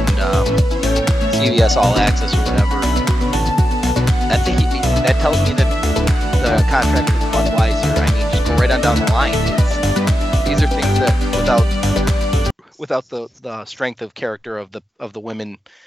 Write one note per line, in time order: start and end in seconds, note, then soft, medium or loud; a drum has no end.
0.00 0.12 A1 loud
0.00 0.11 A2 loud
0.00 1.54 E3 medium
0.00 5.54 B3 medium
0.00 0.11 C#4 medium
0.00 1.54 C#4 medium
0.00 0.11 A4 medium
0.00 0.11 C#5 loud
0.08 0.15 A3 medium
0.08 0.83 B4 loud
0.08 0.85 B4 loud
0.08 kick loud
0.08 clap loud
0.08 closed hi-hat loud
0.08 ride medium
0.08 shekere medium
0.21 0.27 A3 medium
0.21 closed hi-hat soft
0.21 shekere soft
0.33 0.41 A2 medium
0.33 0.40 F#4 loud
0.33 kick medium
0.33 open hi-hat loud
0.33 cowbell medium
0.33 high conga medium
0.46 0.62 A1 loud
0.46 0.55 A2 medium
0.46 0.52 A3 medium
0.46 0.55 C#4 medium
0.46 0.55 A4 medium
0.46 0.55 E5 medium
0.46 closed hi-hat soft
0.46 shekere medium
0.58 0.65 A3 medium
0.58 kick loud
0.58 closed hi-hat medium
0.58 ride medium
0.58 high bongo medium
0.58 shekere medium
0.71 0.77 E4 medium
0.71 closed hi-hat soft
0.71 high conga loud
0.71 shekere soft
0.83 0.99 A1 loud
0.83 0.93 A2 medium
0.83 0.90 A3 medium
0.83 0.93 C#4 medium
0.83 0.93 A4 medium
0.83 1.48 C#5 loud
0.83 0.93 G5 medium
0.83 open hi-hat loud
0.96 1.18 A2 medium
0.96 1.02 A3 medium
0.96 1.18 C#4 medium
0.96 1.18 A4 medium
0.96 1.18 G5 medium
0.96 closed hi-hat soft
0.96 shekere medium
1.08 1.15 E4 medium
1.08 kick loud
1.08 clap loud
1.08 closed hi-hat medium
1.08 ride medium
1.08 high bongo soft
1.08 shekere medium
1.21 1.36 A2 medium
1.21 1.27 A3 medium
1.21 1.36 C#4 medium
1.21 1.36 A4 medium
1.21 1.36 E5 medium
1.21 closed hi-hat soft
1.21 shekere soft
1.33 1.49 A2 medium
1.33 1.40 E4 medium
1.33 open hi-hat loud
1.45 1.52 A3 medium
1.45 shekere medium
1.58 1.68 B2 medium
1.58 5.54 D3 medium
1.58 1.68 B3 medium
1.58 3.56 C#4 medium
1.58 1.68 D4 medium
1.58 1.65 F#4 loud
1.58 1.68 C#5 loud
1.58 2.03 F#5 loud
1.58 kick loud
1.58 closed hi-hat medium
1.58 ride medium
1.58 shekere medium
1.71 1.77 B3 medium
1.71 closed hi-hat soft
1.71 high bongo medium
1.71 shekere soft
1.83 1.91 B1 loud
1.83 1.90 B3 medium
1.83 open hi-hat loud
1.83 cowbell loud
1.96 2.12 F#1 medium
1.96 2.11 B2 medium
1.96 2.11 B3 medium
1.96 2.11 D4 medium
1.96 2.02 F#4 loud
1.96 2.11 B4 loud
1.96 closed hi-hat soft
1.96 shekere medium
2.08 2.15 B3 medium
2.08 2.53 F#5 loud
2.08 2.53 F#5 medium
2.08 kick loud
2.08 clap loud
2.08 closed hi-hat medium
2.08 ride medium
2.08 shekere medium
2.20 2.27 B3 medium
2.20 closed hi-hat soft
2.20 high bongo soft
2.20 shekere soft
2.33 2.41 B1 medium
2.33 2.40 F#4 loud
2.33 kick medium
2.33 open hi-hat medium
2.33 cowbell medium
2.33 high conga medium
2.46 2.62 B1 loud
2.46 2.55 B2 medium
2.46 2.55 B3 medium
2.46 2.52 B3 medium
2.46 2.55 D4 medium
2.46 2.55 C#5 medium
2.46 closed hi-hat soft
2.46 shekere medium
2.58 2.65 B3 medium
2.58 3.23 B5 loud
2.58 kick loud
2.58 closed hi-hat medium
2.58 ride medium
2.58 shekere medium
2.71 2.77 F#4 medium
2.71 closed hi-hat soft
2.71 high conga loud
2.71 shekere soft
2.83 2.99 B1 medium
2.83 2.93 B2 medium
2.83 2.93 B3 medium
2.83 2.90 B3 medium
2.83 2.93 D4 medium
2.83 2.93 E5 medium
2.83 clap medium
2.83 open hi-hat loud
2.83 high bongo medium
2.96 3.18 B2 medium
2.96 3.18 B3 medium
2.96 3.02 B3 medium
2.96 3.18 D4 medium
2.96 3.18 E5 medium
2.96 closed hi-hat soft
2.96 shekere medium
3.08 3.15 F#4 medium
3.08 kick loud
3.08 clap loud
3.08 closed hi-hat medium
3.08 ride medium
3.08 shekere medium
3.21 3.36 B2 medium
3.21 3.36 B3 medium
3.21 3.27 B3 medium
3.21 3.36 D4 medium
3.21 3.36 C#5 loud
3.21 closed hi-hat soft
3.21 shekere soft
3.33 3.49 A1 medium
3.33 3.40 F#4 medium
3.33 3.98 A5 loud
3.33 open hi-hat loud
3.33 high bongo soft
3.46 3.52 B3 medium
3.46 shekere medium
3.58 3.68 B2 medium
3.58 3.68 B3 medium
3.58 3.68 D4 medium
3.58 9.54 D4 medium
3.58 3.65 F#4 loud
3.58 3.68 C#5 medium
3.58 kick loud
3.58 closed hi-hat medium
3.58 ride medium
3.58 shekere medium
3.71 3.77 B3 medium
3.71 closed hi-hat soft
3.71 shekere soft
3.83 3.91 B1 loud
3.83 3.90 B3 medium
3.83 open hi-hat loud
3.83 cowbell loud
3.96 4.12 B1 loud
3.96 4.11 B2 loud
3.96 4.11 B3 medium
3.96 4.11 D4 medium
3.96 4.02 F#4 medium
3.96 4.11 B4 loud
3.96 closed hi-hat soft
3.96 high bongo medium
3.96 shekere medium
4.08 4.15 B3 medium
4.08 4.85 F#5 loud
4.08 4.83 F#5 loud
4.08 kick loud
4.08 clap loud
4.08 closed hi-hat medium
4.08 ride medium
4.08 shekere medium
4.21 4.27 B3 medium
4.21 closed hi-hat soft
4.21 shekere soft
4.33 4.41 F#1 medium
4.33 4.40 F#4 loud
4.33 kick medium
4.33 open hi-hat medium
4.33 cowbell medium
4.33 high conga medium
4.45 4.62 B1 loud
4.45 4.55 B2 medium
4.45 4.55 B3 medium
4.45 4.52 B3 medium
4.45 4.55 D4 medium
4.45 4.55 C#5 medium
4.45 closed hi-hat soft
4.45 high bongo soft
4.45 shekere medium
4.58 4.65 B3 medium
4.58 kick loud
4.58 closed hi-hat medium
4.58 ride medium
4.58 shekere medium
4.71 4.77 F#4 loud
4.71 closed hi-hat soft
4.71 high conga medium
4.71 shekere soft
4.83 4.99 B1 loud
4.83 4.93 B2 medium
4.83 4.93 B3 medium
4.83 4.90 B3 medium
4.83 4.93 D4 medium
4.83 5.48 E5 loud
4.83 4.93 E5 medium
4.83 5.48 E5 loud
4.83 open hi-hat loud
4.96 5.18 B2 medium
4.96 5.18 B3 medium
4.96 5.02 B3 medium
4.96 5.18 D4 medium
4.96 5.18 E5 medium
4.96 closed hi-hat soft
4.96 shekere medium
5.08 5.15 A4 medium
5.08 kick loud
5.08 clap loud
5.08 closed hi-hat medium
5.08 ride medium
5.08 high bongo medium
5.08 shekere medium
5.21 5.36 B2 medium
5.21 5.36 B3 medium
5.21 5.27 B3 medium
5.21 5.36 D4 medium
5.21 5.36 C#5 loud
5.21 closed hi-hat soft
5.21 shekere soft
5.33 5.49 F#1 medium
5.33 5.40 B4 medium
5.33 open hi-hat loud
5.46 5.52 B3 medium
5.46 closed hi-hat soft
5.46 shekere medium
5.58 5.68 D3 medium
5.58 9.54 E3 medium
5.58 9.54 A3 medium
5.58 5.68 A3 medium
5.58 5.68 E4 medium
5.58 5.65 A4 loud
5.58 5.68 D5 loud
5.58 6.03 E5 loud
5.58 kick loud
5.58 closed hi-hat medium
5.58 ride medium
5.58 shekere medium
5.71 5.77 D4 medium
5.71 closed hi-hat soft
5.71 high bongo soft
5.71 shekere soft
5.83 5.91 D2 loud
5.83 5.90 D4 medium
5.83 open hi-hat loud
5.83 cowbell medium
5.96 6.12 D1 medium
5.96 6.11 D3 loud
5.96 6.11 A3 medium
5.96 6.11 E4 medium
5.96 6.02 A4 loud
5.96 6.11 B4 loud
5.96 closed hi-hat soft
5.96 shekere medium
6.08 6.15 D4 medium
6.08 6.53 F#5 medium
6.08 6.53 F#5 loud
6.08 kick loud
6.08 clap loud
6.08 closed hi-hat medium
6.08 ride medium
6.08 shekere medium
6.21 6.27 D4 medium
6.21 closed hi-hat soft
6.21 shekere soft
6.33 6.41 D2 medium
6.33 6.40 B4 loud
6.33 kick medium
6.33 open hi-hat medium
6.33 cowbell medium
6.33 high bongo medium
6.33 high conga medium
6.46 6.62 D2 loud
6.46 6.55 D3 medium
6.46 6.55 A3 medium
6.46 6.52 D4 medium
6.46 6.55 E4 medium
6.46 6.55 D5 medium
6.46 closed hi-hat soft
6.46 shekere medium
6.58 6.65 D4 medium
6.58 7.23 A5 loud
6.58 kick loud
6.58 closed hi-hat medium
6.58 ride medium
6.58 shekere medium
6.71 6.77 A4 loud
6.71 closed hi-hat soft
6.71 high conga medium
6.71 shekere soft
6.83 6.99 D2 medium
6.83 6.93 D3 medium
6.83 6.93 A3 medium
6.83 6.90 D4 medium
6.83 6.93 E4 medium
6.83 6.93 F#5 medium
6.83 clap medium
6.83 open hi-hat loud
6.83 high bongo soft
6.96 7.18 D3 medium
6.96 7.18 A3 medium
6.96 7.02 D4 medium
6.96 7.18 E4 medium
6.96 7.18 F#5 loud
6.96 closed hi-hat soft
6.96 shekere medium
7.08 7.15 A4 medium
7.08 kick loud
7.08 clap loud
7.08 closed hi-hat medium
7.08 ride medium
7.08 shekere medium
7.21 7.36 D3 medium
7.21 7.36 A3 medium
7.21 7.27 D4 medium
7.21 7.36 E4 medium
7.21 7.36 D5 loud
7.21 closed hi-hat soft
7.21 shekere soft
7.33 7.49 A1 medium
7.33 7.40 A4 loud
7.33 7.98 E5 loud
7.33 open hi-hat loud
7.46 7.52 D4 medium
7.46 high bongo medium
7.46 shekere medium
7.58 7.68 D3 medium
7.58 7.68 A3 medium
7.58 7.68 E4 medium
7.58 7.65 A4 loud
7.58 7.68 D5 medium
7.58 kick loud
7.58 closed hi-hat medium
7.58 ride medium
7.58 shekere medium
7.71 7.77 D4 medium
7.71 closed hi-hat soft
7.71 shekere soft
7.83 7.91 D2 loud
7.83 7.90 D4 medium
7.83 open hi-hat loud
7.83 cowbell loud
7.96 8.12 D2 loud
7.96 8.11 D3 loud
7.96 8.11 A3 medium
7.96 8.11 E4 medium
7.96 8.02 A4 loud
7.96 8.11 B4 loud
7.96 closed hi-hat soft
7.96 high bongo soft
7.96 shekere medium
8.08 8.15 D4 medium
8.08 8.83 D5 loud
8.08 8.85 D5 loud
8.08 kick loud
8.08 clap loud
8.08 closed hi-hat medium
8.08 ride medium
8.08 shekere medium
8.20 8.27 D4 medium
8.20 closed hi-hat soft
8.20 shekere soft
8.33 8.41 D1 medium
8.33 8.40 B4 loud
8.33 kick medium
8.33 open hi-hat medium
8.33 cowbell medium
8.33 high conga medium
8.46 8.62 D2 loud
8.46 8.55 D3 medium
8.46 8.55 A3 medium
8.46 8.52 D4 medium
8.46 8.55 E4 medium
8.46 8.55 D5 medium
8.46 closed hi-hat soft
8.46 shekere medium
8.58 8.65 D4 medium
8.58 kick loud
8.58 closed hi-hat medium
8.58 ride medium
8.58 high bongo medium
8.58 shekere medium
8.71 8.77 A4 loud
8.71 closed hi-hat soft
8.71 high conga loud
8.71 shekere soft
8.83 8.99 D2 loud
8.83 8.93 D3 medium
8.83 8.93 A3 medium
8.83 8.90 D4 medium
8.83 8.93 E4 medium
8.83 9.58 E5 loud
8.83 9.60 E5 loud
8.83 8.93 F#5 medium
8.83 open hi-hat loud
8.96 9.18 D3 medium
8.96 9.18 A3 medium
8.96 9.02 D4 medium
8.96 9.18 E4 medium
8.96 9.18 F#5 medium
8.96 closed hi-hat soft
8.96 shekere medium
9.08 9.15 A4 medium
9.08 kick loud
9.08 clap loud
9.08 closed hi-hat medium
9.08 ride medium
9.08 high bongo soft
9.08 shekere medium
9.21 9.36 D3 medium
9.21 9.36 A3 medium
9.21 9.27 D4 medium
9.21 9.36 E4 medium
9.21 9.36 D5 loud
9.21 closed hi-hat soft
9.21 shekere soft
9.33 9.49 D1 medium
9.33 9.40 A4 medium
9.33 open hi-hat loud
9.46 9.52 D4 medium
9.46 shekere medium
9.58 9.68 G2 medium
9.58 12.51 G3 medium
9.58 9.68 B3 medium
9.58 12.51 B3 medium
9.58 12.51 D4 medium
9.58 9.68 G4 medium
9.58 9.65 B4 loud
9.58 10.08 D5 loud
9.58 10.10 D5 loud
9.58 9.68 D5 medium
9.58 kick loud
9.58 closed hi-hat loud
9.58 ride medium
9.58 shekere medium
9.71 9.77 D4 medium
9.71 closed hi-hat soft
9.71 high bongo medium
9.71 shekere soft
9.83 9.91 G1 loud
9.83 9.90 D4 medium
9.83 open hi-hat loud
9.83 cowbell medium
9.96 10.12 G2 medium
9.96 10.11 G2 loud
9.96 10.11 B3 medium
9.96 10.11 G4 medium
9.96 10.11 B4 loud
9.96 10.02 B4 loud
9.96 closed hi-hat soft
9.96 shekere medium
10.08 10.15 D4 medium
10.08 10.53 E5 medium
10.08 10.53 E5 loud
10.08 kick loud
10.08 clap loud
10.08 closed hi-hat loud
10.08 ride medium
10.08 shekere medium
10.21 10.27 D4 medium
10.21 closed hi-hat soft
10.21 high bongo soft
10.21 shekere soft
10.33 10.41 G1 medium
10.33 10.40 D5 loud
10.33 kick medium
10.33 open hi-hat medium
10.33 cowbell medium
10.33 high conga medium
10.46 10.62 G1 medium
10.46 10.55 G2 medium
10.46 10.55 B3 medium
10.46 10.52 D4 medium
10.46 10.55 G4 medium
10.46 10.55 D5 medium
10.46 closed hi-hat soft
10.46 shekere medium
10.58 10.65 D4 medium
10.58 11.23 G5 loud
10.58 kick loud
10.58 closed hi-hat medium
10.58 ride medium
10.58 shekere medium
10.71 10.77 B4 loud
10.71 closed hi-hat soft
10.71 high conga loud
10.71 shekere soft
10.83 10.99 G1 medium
10.83 10.93 G2 medium
10.83 10.93 B3 medium
10.83 10.90 D4 medium
10.83 10.93 G4 medium
10.83 10.93 G5 medium
10.83 clap medium
10.83 open hi-hat loud
10.83 high bongo medium
10.95 11.18 G2 medium
10.95 11.18 B3 medium
10.95 11.02 D4 medium
10.95 11.18 G4 medium
10.95 11.18 G5 medium
10.95 closed hi-hat soft
10.95 shekere medium
11.08 11.15 B4 medium
11.08 kick loud
11.08 clap loud
11.08 closed hi-hat medium
11.08 ride medium
11.08 shekere medium
11.21 11.36 G2 medium
11.21 11.36 B3 medium
11.21 11.27 D4 medium
11.21 11.36 G4 medium
11.21 11.36 D5 loud
11.21 closed hi-hat soft
11.21 shekere soft
11.33 11.49 D1 medium
11.33 11.40 B4 loud
11.33 11.98 D5 loud
11.33 open hi-hat medium
11.33 high bongo soft
11.46 11.52 D4 medium
11.46 shekere medium
11.57 11.68 G2 medium
11.57 11.68 B3 medium
11.57 11.68 G4 medium
11.57 11.65 G4 loud
11.57 11.68 D5 medium
11.57 kick loud
11.57 closed hi-hat loud
11.57 ride medium
11.57 shekere medium
11.71 11.77 G3 medium
11.71 closed hi-hat soft
11.71 shekere soft
11.83 11.91 G1 loud
11.83 11.90 G3 medium
11.83 open hi-hat loud
11.83 cowbell medium
11.96 12.12 G1 loud
11.96 12.11 G2 loud
11.96 12.11 B3 medium
11.96 12.11 G4 medium
11.96 12.02 G4 medium
11.96 12.11 B4 loud
11.96 closed hi-hat soft
11.96 high bongo medium
11.96 shekere medium
12.08 12.15 G3 medium
12.08 12.51 D5 loud
12.08 kick loud
12.08 clap loud
12.08 closed hi-hat loud
12.08 ride medium
12.08 shekere medium
12.21 12.27 G3 medium
12.21 closed hi-hat soft
12.21 shekere soft
12.33 12.41 G2 medium
12.33 12.40 A4 loud
12.33 kick medium
12.33 open hi-hat medium
12.33 cowbell medium
12.33 high conga medium
12.45 12.51 G1 loud
12.45 12.51 G2 medium
12.45 12.51 G3 medium
12.45 12.51 B3 medium
12.45 12.51 G4 medium
12.45 12.51 D5 medium
12.45 closed hi-hat soft
12.45 high bongo soft
12.45 shekere medium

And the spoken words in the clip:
and um, CBS All Access or whatever. That's a that tells me that the contract with Budweiser. I mean, just go right on down the line. It's these are things that without without the the strength of character of the of the women